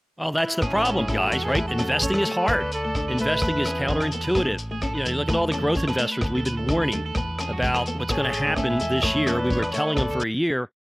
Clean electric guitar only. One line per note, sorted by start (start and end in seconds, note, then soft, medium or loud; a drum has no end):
0.63 0.74 G#4 medium
0.75 0.97 A4 medium
0.98 1.09 G#4 medium
1.10 1.21 A4 medium
1.22 1.32 B4 medium
1.33 1.55 A4 medium
1.56 1.67 B4 medium
1.68 1.78 A4 medium
1.79 2.01 A4 medium
2.02 2.13 C#5 medium
2.14 2.25 B4 medium
2.26 2.37 A4 medium
2.37 2.60 B4 medium
2.61 2.72 A4 medium
2.73 2.84 B4 medium
2.84 3.07 A4 medium
3.08 3.19 B4 medium
3.20 3.31 A4 medium
3.32 3.42 A4 medium
3.42 3.65 B4 medium
3.66 3.78 G#4 medium
3.78 3.89 F#4 medium
3.89 4.12 G#4 medium
4.12 4.24 A4 medium
4.24 4.35 B4 medium
4.36 4.48 G#4 medium
4.48 muted clean electric guitar stroke medium
4.71 4.82 G#4 medium
4.83 4.94 A4 medium
4.95 5.06 B4 medium
5.07 5.29 A4 medium
5.30 5.41 B4 medium
5.42 muted clean electric guitar stroke medium
5.53 5.75 A4 medium
5.77 5.88 C#5 medium
5.88 5.99 B4 medium
6.00 6.11 A4 medium
6.12 6.34 B4 medium
6.35 6.45 A4 medium
6.46 6.57 B4 medium
6.57 6.80 A4 medium
6.82 6.93 B4 medium
6.93 7.05 A4 medium
7.06 7.17 A4 medium
7.17 7.39 B4 medium
7.41 7.52 G#4 medium
7.53 7.63 F#4 medium
7.64 7.86 G#4 medium
7.88 7.99 A4 medium
8.00 8.10 B4 medium
8.11 8.22 G#4 medium
8.23 8.45 A4 medium
8.47 8.57 G#4 medium
8.58 8.69 A4 medium
8.70 8.80 B4 medium
8.81 9.03 A4 medium
9.04 9.16 B4 medium
9.17 9.27 A4 medium
9.29 9.50 A4 medium
9.52 9.63 C#5 medium
9.63 9.74 B4 medium
9.75 9.86 A4 medium
9.87 10.09 B4 medium
10.11 10.21 A4 medium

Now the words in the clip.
Well, that's the problem, guys, right? Investing is hard. Investing is counterintuitive. You know, you look at all the growth investors we've been warning about what's going to happen this year. We were telling them for a year,